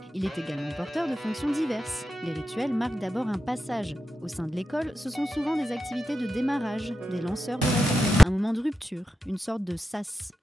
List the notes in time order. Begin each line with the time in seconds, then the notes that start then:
Already playing: B2 C#3 F#3 A3 D#4
0.25 A4 D5
0.58 A4 D5
0.85 B2 C#3 F#3 A3 D#4 A4 D5
1.16 F#4 B4
1.47 F#4 B4
1.79 F#4 B4
2.09 F#4
4.52 B2 G#3 B3 C#4 D#5
5.15 F#5
5.32 D5
5.47 F#5
5.62 D5
5.77 F#5
5.92 D5
6.09 B4
7.00 F#3
7.30 D3
7.62 F#3
7.92 G#3